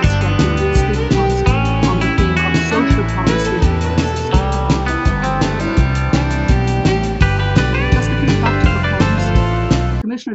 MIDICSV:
0, 0, Header, 1, 6, 480
1, 0, Start_track
1, 0, Key_signature, 1, "major"
1, 0, Tempo, 357995
1, 55, Time_signature, 4, 2, 24, 8
1, 13431, End_track
2, 0, Start_track
2, 0, Title_t, "Clean electric guitar"
2, 0, Program_c, 0, 27
2, 32, Note_on_c, 0, 62, 102
2, 283, Note_off_c, 0, 62, 0
2, 283, Note_on_c, 0, 59, 82
2, 1248, Note_off_c, 0, 59, 0
2, 1958, Note_on_c, 0, 61, 96
2, 2700, Note_on_c, 0, 64, 89
2, 2707, Note_off_c, 0, 61, 0
2, 2904, Note_off_c, 0, 64, 0
2, 2920, Note_on_c, 0, 64, 89
2, 3167, Note_off_c, 0, 64, 0
2, 3172, Note_on_c, 0, 66, 105
2, 3637, Note_on_c, 0, 64, 99
2, 3666, Note_off_c, 0, 66, 0
2, 4898, Note_off_c, 0, 64, 0
2, 4898, Note_on_c, 0, 62, 99
2, 5512, Note_off_c, 0, 62, 0
2, 5801, Note_on_c, 0, 55, 82
2, 6477, Note_off_c, 0, 55, 0
2, 6521, Note_on_c, 0, 59, 85
2, 7015, Note_on_c, 0, 60, 82
2, 7023, Note_off_c, 0, 59, 0
2, 7260, Note_off_c, 0, 60, 0
2, 7260, Note_on_c, 0, 57, 87
2, 7501, Note_off_c, 0, 57, 0
2, 7501, Note_on_c, 0, 55, 78
2, 9180, Note_off_c, 0, 55, 0
2, 9680, Note_on_c, 0, 67, 71
2, 9680, Note_on_c, 0, 71, 78
2, 9894, Note_off_c, 0, 67, 0
2, 9897, Note_off_c, 0, 71, 0
2, 9906, Note_on_c, 0, 67, 59
2, 9917, Note_on_c, 0, 71, 70
2, 10126, Note_off_c, 0, 67, 0
2, 10158, Note_off_c, 0, 71, 0
2, 10158, Note_on_c, 0, 71, 65
2, 10163, Note_on_c, 0, 74, 78
2, 10363, Note_off_c, 0, 71, 0
2, 10369, Note_off_c, 0, 74, 0
2, 10379, Note_on_c, 0, 71, 73
2, 10385, Note_on_c, 0, 74, 83
2, 11285, Note_off_c, 0, 71, 0
2, 11339, Note_off_c, 0, 74, 0
2, 11341, Note_on_c, 0, 72, 72
2, 11345, Note_on_c, 0, 76, 79
2, 11564, Note_off_c, 0, 72, 0
2, 11586, Note_off_c, 0, 76, 0
2, 11606, Note_on_c, 0, 72, 75
2, 11611, Note_on_c, 0, 77, 85
2, 11816, Note_off_c, 0, 72, 0
2, 11816, Note_off_c, 0, 77, 0
2, 11843, Note_on_c, 0, 71, 66
2, 11856, Note_on_c, 0, 74, 76
2, 12056, Note_off_c, 0, 71, 0
2, 12073, Note_on_c, 0, 72, 86
2, 12081, Note_off_c, 0, 74, 0
2, 12081, Note_on_c, 0, 69, 70
2, 12293, Note_off_c, 0, 69, 0
2, 12303, Note_on_c, 0, 65, 63
2, 12314, Note_off_c, 0, 72, 0
2, 12314, Note_on_c, 0, 69, 78
2, 13207, Note_off_c, 0, 65, 0
2, 13262, Note_off_c, 0, 69, 0
2, 13431, End_track
3, 0, Start_track
3, 0, Title_t, "Fiddle"
3, 0, Program_c, 1, 110
3, 1013, Note_on_c, 1, 67, 90
3, 1245, Note_off_c, 1, 67, 0
3, 1265, Note_on_c, 1, 70, 81
3, 1488, Note_off_c, 1, 70, 0
3, 1496, Note_on_c, 1, 67, 93
3, 1844, Note_off_c, 1, 67, 0
3, 4380, Note_on_c, 1, 71, 96
3, 4629, Note_on_c, 1, 69, 79
3, 4649, Note_off_c, 1, 71, 0
3, 4884, Note_on_c, 1, 67, 79
3, 4904, Note_off_c, 1, 69, 0
3, 5102, Note_off_c, 1, 67, 0
3, 5111, Note_on_c, 1, 71, 86
3, 5335, Note_off_c, 1, 71, 0
3, 5358, Note_on_c, 1, 69, 90
3, 5695, Note_off_c, 1, 69, 0
3, 8221, Note_on_c, 1, 62, 87
3, 8701, Note_on_c, 1, 67, 85
3, 8721, Note_off_c, 1, 62, 0
3, 9165, Note_off_c, 1, 67, 0
3, 9179, Note_on_c, 1, 67, 96
3, 9411, Note_off_c, 1, 67, 0
3, 13431, End_track
4, 0, Start_track
4, 0, Title_t, "Steel-string acoustic guitar"
4, 0, Program_c, 2, 25
4, 48, Note_on_c, 2, 43, 81
4, 528, Note_on_c, 2, 50, 55
4, 544, Note_on_c, 2, 55, 53
4, 547, Note_on_c, 2, 59, 53
4, 553, Note_on_c, 2, 67, 62
4, 752, Note_off_c, 2, 67, 0
4, 761, Note_off_c, 2, 50, 0
4, 768, Note_on_c, 2, 67, 48
4, 769, Note_off_c, 2, 55, 0
4, 770, Note_off_c, 2, 59, 0
4, 788, Note_on_c, 2, 59, 41
4, 962, Note_off_c, 2, 43, 0
4, 1001, Note_off_c, 2, 67, 0
4, 1001, Note_on_c, 2, 50, 87
4, 1011, Note_off_c, 2, 59, 0
4, 1458, Note_off_c, 2, 50, 0
4, 1474, Note_on_c, 2, 50, 54
4, 1483, Note_on_c, 2, 55, 52
4, 1488, Note_on_c, 2, 59, 58
4, 1495, Note_on_c, 2, 67, 59
4, 1705, Note_off_c, 2, 67, 0
4, 1714, Note_off_c, 2, 50, 0
4, 1718, Note_off_c, 2, 55, 0
4, 1721, Note_off_c, 2, 59, 0
4, 1721, Note_on_c, 2, 67, 52
4, 1735, Note_on_c, 2, 59, 47
4, 1957, Note_off_c, 2, 67, 0
4, 1964, Note_off_c, 2, 59, 0
4, 1970, Note_on_c, 2, 45, 76
4, 2437, Note_on_c, 2, 52, 50
4, 2447, Note_on_c, 2, 57, 55
4, 2454, Note_on_c, 2, 61, 57
4, 2455, Note_on_c, 2, 64, 58
4, 2675, Note_off_c, 2, 52, 0
4, 2675, Note_off_c, 2, 64, 0
4, 2680, Note_off_c, 2, 57, 0
4, 2683, Note_off_c, 2, 61, 0
4, 2691, Note_on_c, 2, 64, 53
4, 2712, Note_on_c, 2, 61, 43
4, 2883, Note_off_c, 2, 45, 0
4, 2922, Note_off_c, 2, 64, 0
4, 2932, Note_off_c, 2, 61, 0
4, 2937, Note_on_c, 2, 40, 85
4, 3411, Note_on_c, 2, 52, 48
4, 3414, Note_on_c, 2, 57, 55
4, 3425, Note_on_c, 2, 61, 54
4, 3426, Note_on_c, 2, 64, 63
4, 3636, Note_off_c, 2, 64, 0
4, 3642, Note_off_c, 2, 52, 0
4, 3643, Note_off_c, 2, 57, 0
4, 3649, Note_off_c, 2, 61, 0
4, 3652, Note_on_c, 2, 64, 54
4, 3678, Note_on_c, 2, 61, 49
4, 3846, Note_off_c, 2, 40, 0
4, 3882, Note_off_c, 2, 64, 0
4, 3892, Note_on_c, 2, 45, 78
4, 3895, Note_off_c, 2, 61, 0
4, 4383, Note_on_c, 2, 52, 58
4, 4387, Note_on_c, 2, 57, 60
4, 4394, Note_on_c, 2, 61, 61
4, 4402, Note_on_c, 2, 64, 62
4, 4804, Note_off_c, 2, 45, 0
4, 4834, Note_off_c, 2, 52, 0
4, 4836, Note_off_c, 2, 57, 0
4, 4839, Note_off_c, 2, 61, 0
4, 4843, Note_off_c, 2, 64, 0
4, 4857, Note_on_c, 2, 45, 79
4, 5311, Note_off_c, 2, 45, 0
4, 5336, Note_on_c, 2, 47, 77
4, 5791, Note_off_c, 2, 47, 0
4, 5819, Note_on_c, 2, 48, 86
4, 6306, Note_on_c, 2, 52, 55
4, 6316, Note_on_c, 2, 55, 57
4, 6317, Note_on_c, 2, 60, 56
4, 6324, Note_on_c, 2, 64, 62
4, 6531, Note_off_c, 2, 52, 0
4, 6536, Note_off_c, 2, 55, 0
4, 6536, Note_off_c, 2, 60, 0
4, 6540, Note_off_c, 2, 64, 0
4, 6555, Note_on_c, 2, 64, 53
4, 6574, Note_on_c, 2, 60, 47
4, 6729, Note_off_c, 2, 48, 0
4, 6775, Note_off_c, 2, 64, 0
4, 6785, Note_off_c, 2, 60, 0
4, 6802, Note_on_c, 2, 43, 84
4, 7261, Note_on_c, 2, 52, 57
4, 7269, Note_on_c, 2, 55, 51
4, 7277, Note_on_c, 2, 60, 61
4, 7287, Note_on_c, 2, 64, 67
4, 7489, Note_off_c, 2, 52, 0
4, 7493, Note_off_c, 2, 55, 0
4, 7497, Note_off_c, 2, 60, 0
4, 7498, Note_off_c, 2, 64, 0
4, 7514, Note_on_c, 2, 64, 63
4, 7539, Note_on_c, 2, 60, 48
4, 7701, Note_off_c, 2, 43, 0
4, 7736, Note_off_c, 2, 64, 0
4, 7748, Note_off_c, 2, 60, 0
4, 7750, Note_on_c, 2, 48, 87
4, 8227, Note_on_c, 2, 52, 60
4, 8235, Note_on_c, 2, 55, 56
4, 8241, Note_on_c, 2, 60, 57
4, 8247, Note_on_c, 2, 64, 56
4, 8656, Note_off_c, 2, 48, 0
4, 8678, Note_off_c, 2, 52, 0
4, 8682, Note_off_c, 2, 55, 0
4, 8685, Note_off_c, 2, 60, 0
4, 8688, Note_off_c, 2, 64, 0
4, 8708, Note_on_c, 2, 47, 84
4, 9159, Note_off_c, 2, 47, 0
4, 9189, Note_on_c, 2, 45, 77
4, 9640, Note_off_c, 2, 45, 0
4, 9659, Note_on_c, 2, 43, 86
4, 10129, Note_on_c, 2, 50, 85
4, 10135, Note_on_c, 2, 55, 85
4, 10137, Note_on_c, 2, 59, 89
4, 10143, Note_on_c, 2, 67, 100
4, 10571, Note_off_c, 2, 43, 0
4, 10590, Note_off_c, 2, 50, 0
4, 10592, Note_off_c, 2, 55, 0
4, 10593, Note_off_c, 2, 59, 0
4, 10596, Note_off_c, 2, 67, 0
4, 10617, Note_on_c, 2, 50, 92
4, 11077, Note_off_c, 2, 50, 0
4, 11094, Note_on_c, 2, 50, 86
4, 11098, Note_on_c, 2, 55, 89
4, 11105, Note_on_c, 2, 59, 85
4, 11107, Note_on_c, 2, 67, 90
4, 11551, Note_off_c, 2, 50, 0
4, 11554, Note_off_c, 2, 55, 0
4, 11557, Note_off_c, 2, 59, 0
4, 11558, Note_off_c, 2, 67, 0
4, 11590, Note_on_c, 2, 41, 89
4, 12062, Note_on_c, 2, 53, 90
4, 12074, Note_on_c, 2, 57, 92
4, 12084, Note_on_c, 2, 60, 90
4, 12086, Note_on_c, 2, 65, 88
4, 12495, Note_off_c, 2, 41, 0
4, 12515, Note_off_c, 2, 53, 0
4, 12521, Note_off_c, 2, 57, 0
4, 12526, Note_off_c, 2, 60, 0
4, 12528, Note_off_c, 2, 65, 0
4, 12545, Note_on_c, 2, 45, 99
4, 12997, Note_off_c, 2, 45, 0
4, 13022, Note_on_c, 2, 47, 84
4, 13431, Note_off_c, 2, 47, 0
4, 13431, End_track
5, 0, Start_track
5, 0, Title_t, "Fingered electric bass"
5, 0, Program_c, 3, 33
5, 53, Note_on_c, 3, 31, 85
5, 463, Note_off_c, 3, 31, 0
5, 535, Note_on_c, 3, 38, 76
5, 942, Note_off_c, 3, 38, 0
5, 1013, Note_on_c, 3, 36, 74
5, 1421, Note_off_c, 3, 36, 0
5, 1498, Note_on_c, 3, 35, 77
5, 1903, Note_off_c, 3, 35, 0
5, 1974, Note_on_c, 3, 33, 91
5, 2794, Note_off_c, 3, 33, 0
5, 2927, Note_on_c, 3, 40, 70
5, 3750, Note_off_c, 3, 40, 0
5, 3894, Note_on_c, 3, 33, 86
5, 4714, Note_off_c, 3, 33, 0
5, 4863, Note_on_c, 3, 40, 75
5, 5680, Note_off_c, 3, 40, 0
5, 5818, Note_on_c, 3, 36, 83
5, 6638, Note_off_c, 3, 36, 0
5, 6783, Note_on_c, 3, 31, 79
5, 7602, Note_off_c, 3, 31, 0
5, 7745, Note_on_c, 3, 36, 90
5, 8152, Note_off_c, 3, 36, 0
5, 8225, Note_on_c, 3, 36, 73
5, 8630, Note_off_c, 3, 36, 0
5, 8703, Note_on_c, 3, 35, 72
5, 9109, Note_off_c, 3, 35, 0
5, 9190, Note_on_c, 3, 33, 77
5, 9593, Note_off_c, 3, 33, 0
5, 9664, Note_on_c, 3, 31, 90
5, 10127, Note_off_c, 3, 31, 0
5, 10145, Note_on_c, 3, 35, 88
5, 10607, Note_off_c, 3, 35, 0
5, 10622, Note_on_c, 3, 33, 79
5, 11086, Note_off_c, 3, 33, 0
5, 11099, Note_on_c, 3, 31, 92
5, 11564, Note_off_c, 3, 31, 0
5, 11582, Note_on_c, 3, 29, 93
5, 12045, Note_off_c, 3, 29, 0
5, 12070, Note_on_c, 3, 31, 91
5, 12529, Note_off_c, 3, 31, 0
5, 12535, Note_on_c, 3, 33, 88
5, 13001, Note_off_c, 3, 33, 0
5, 13019, Note_on_c, 3, 35, 94
5, 13431, Note_off_c, 3, 35, 0
5, 13431, End_track
6, 0, Start_track
6, 0, Title_t, "Drums"
6, 49, Note_on_c, 9, 42, 74
6, 54, Note_on_c, 9, 36, 99
6, 183, Note_off_c, 9, 42, 0
6, 188, Note_off_c, 9, 36, 0
6, 282, Note_on_c, 9, 42, 57
6, 416, Note_off_c, 9, 42, 0
6, 523, Note_on_c, 9, 38, 99
6, 523, Note_on_c, 9, 42, 81
6, 657, Note_off_c, 9, 38, 0
6, 657, Note_off_c, 9, 42, 0
6, 767, Note_on_c, 9, 42, 61
6, 902, Note_off_c, 9, 42, 0
6, 1009, Note_on_c, 9, 42, 82
6, 1012, Note_on_c, 9, 36, 98
6, 1143, Note_off_c, 9, 42, 0
6, 1146, Note_off_c, 9, 36, 0
6, 1253, Note_on_c, 9, 42, 53
6, 1387, Note_off_c, 9, 42, 0
6, 1484, Note_on_c, 9, 38, 88
6, 1484, Note_on_c, 9, 42, 67
6, 1618, Note_off_c, 9, 38, 0
6, 1618, Note_off_c, 9, 42, 0
6, 1738, Note_on_c, 9, 42, 55
6, 1872, Note_off_c, 9, 42, 0
6, 1970, Note_on_c, 9, 42, 74
6, 1973, Note_on_c, 9, 36, 100
6, 2104, Note_off_c, 9, 42, 0
6, 2107, Note_off_c, 9, 36, 0
6, 2215, Note_on_c, 9, 42, 58
6, 2349, Note_off_c, 9, 42, 0
6, 2452, Note_on_c, 9, 38, 100
6, 2452, Note_on_c, 9, 42, 75
6, 2586, Note_off_c, 9, 38, 0
6, 2586, Note_off_c, 9, 42, 0
6, 2701, Note_on_c, 9, 42, 56
6, 2835, Note_off_c, 9, 42, 0
6, 2923, Note_on_c, 9, 42, 71
6, 2930, Note_on_c, 9, 36, 94
6, 3057, Note_off_c, 9, 42, 0
6, 3064, Note_off_c, 9, 36, 0
6, 3175, Note_on_c, 9, 42, 50
6, 3309, Note_off_c, 9, 42, 0
6, 3409, Note_on_c, 9, 38, 88
6, 3409, Note_on_c, 9, 42, 64
6, 3543, Note_off_c, 9, 38, 0
6, 3543, Note_off_c, 9, 42, 0
6, 3652, Note_on_c, 9, 42, 53
6, 3786, Note_off_c, 9, 42, 0
6, 3892, Note_on_c, 9, 42, 73
6, 3894, Note_on_c, 9, 36, 96
6, 4026, Note_off_c, 9, 42, 0
6, 4028, Note_off_c, 9, 36, 0
6, 4137, Note_on_c, 9, 42, 58
6, 4271, Note_off_c, 9, 42, 0
6, 4379, Note_on_c, 9, 38, 103
6, 4379, Note_on_c, 9, 42, 78
6, 4513, Note_off_c, 9, 38, 0
6, 4513, Note_off_c, 9, 42, 0
6, 4620, Note_on_c, 9, 42, 63
6, 4754, Note_off_c, 9, 42, 0
6, 4855, Note_on_c, 9, 42, 77
6, 4859, Note_on_c, 9, 36, 108
6, 4990, Note_off_c, 9, 42, 0
6, 4993, Note_off_c, 9, 36, 0
6, 5108, Note_on_c, 9, 42, 53
6, 5242, Note_off_c, 9, 42, 0
6, 5332, Note_on_c, 9, 38, 85
6, 5332, Note_on_c, 9, 42, 67
6, 5466, Note_off_c, 9, 38, 0
6, 5466, Note_off_c, 9, 42, 0
6, 5580, Note_on_c, 9, 42, 61
6, 5714, Note_off_c, 9, 42, 0
6, 5820, Note_on_c, 9, 36, 105
6, 5823, Note_on_c, 9, 42, 81
6, 5954, Note_off_c, 9, 36, 0
6, 5957, Note_off_c, 9, 42, 0
6, 6062, Note_on_c, 9, 42, 61
6, 6196, Note_off_c, 9, 42, 0
6, 6297, Note_on_c, 9, 38, 97
6, 6297, Note_on_c, 9, 42, 80
6, 6431, Note_off_c, 9, 38, 0
6, 6431, Note_off_c, 9, 42, 0
6, 6543, Note_on_c, 9, 42, 61
6, 6677, Note_off_c, 9, 42, 0
6, 6774, Note_on_c, 9, 42, 72
6, 6781, Note_on_c, 9, 36, 95
6, 6908, Note_off_c, 9, 42, 0
6, 6915, Note_off_c, 9, 36, 0
6, 7021, Note_on_c, 9, 42, 55
6, 7155, Note_off_c, 9, 42, 0
6, 7256, Note_on_c, 9, 38, 88
6, 7256, Note_on_c, 9, 42, 71
6, 7390, Note_off_c, 9, 38, 0
6, 7390, Note_off_c, 9, 42, 0
6, 7503, Note_on_c, 9, 42, 55
6, 7637, Note_off_c, 9, 42, 0
6, 7734, Note_on_c, 9, 42, 66
6, 7743, Note_on_c, 9, 36, 104
6, 7868, Note_off_c, 9, 42, 0
6, 7877, Note_off_c, 9, 36, 0
6, 7980, Note_on_c, 9, 42, 59
6, 8114, Note_off_c, 9, 42, 0
6, 8220, Note_on_c, 9, 38, 105
6, 8220, Note_on_c, 9, 42, 73
6, 8354, Note_off_c, 9, 38, 0
6, 8354, Note_off_c, 9, 42, 0
6, 8455, Note_on_c, 9, 42, 58
6, 8589, Note_off_c, 9, 42, 0
6, 8693, Note_on_c, 9, 42, 74
6, 8703, Note_on_c, 9, 36, 107
6, 8827, Note_off_c, 9, 42, 0
6, 8837, Note_off_c, 9, 36, 0
6, 8948, Note_on_c, 9, 42, 56
6, 9082, Note_off_c, 9, 42, 0
6, 9184, Note_on_c, 9, 38, 88
6, 9184, Note_on_c, 9, 42, 73
6, 9318, Note_off_c, 9, 38, 0
6, 9318, Note_off_c, 9, 42, 0
6, 9431, Note_on_c, 9, 42, 56
6, 9565, Note_off_c, 9, 42, 0
6, 9664, Note_on_c, 9, 46, 52
6, 9665, Note_on_c, 9, 36, 105
6, 9798, Note_off_c, 9, 46, 0
6, 9799, Note_off_c, 9, 36, 0
6, 10141, Note_on_c, 9, 38, 100
6, 10141, Note_on_c, 9, 46, 53
6, 10275, Note_off_c, 9, 38, 0
6, 10275, Note_off_c, 9, 46, 0
6, 10621, Note_on_c, 9, 46, 54
6, 10622, Note_on_c, 9, 36, 115
6, 10755, Note_off_c, 9, 46, 0
6, 10756, Note_off_c, 9, 36, 0
6, 11102, Note_on_c, 9, 38, 92
6, 11102, Note_on_c, 9, 46, 39
6, 11236, Note_off_c, 9, 38, 0
6, 11236, Note_off_c, 9, 46, 0
6, 11581, Note_on_c, 9, 36, 113
6, 11582, Note_on_c, 9, 46, 53
6, 11715, Note_off_c, 9, 36, 0
6, 11716, Note_off_c, 9, 46, 0
6, 12069, Note_on_c, 9, 38, 113
6, 12069, Note_on_c, 9, 46, 54
6, 12203, Note_off_c, 9, 38, 0
6, 12203, Note_off_c, 9, 46, 0
6, 12537, Note_on_c, 9, 36, 104
6, 12544, Note_on_c, 9, 46, 53
6, 12672, Note_off_c, 9, 36, 0
6, 12678, Note_off_c, 9, 46, 0
6, 13014, Note_on_c, 9, 38, 94
6, 13014, Note_on_c, 9, 46, 47
6, 13148, Note_off_c, 9, 38, 0
6, 13148, Note_off_c, 9, 46, 0
6, 13431, End_track
0, 0, End_of_file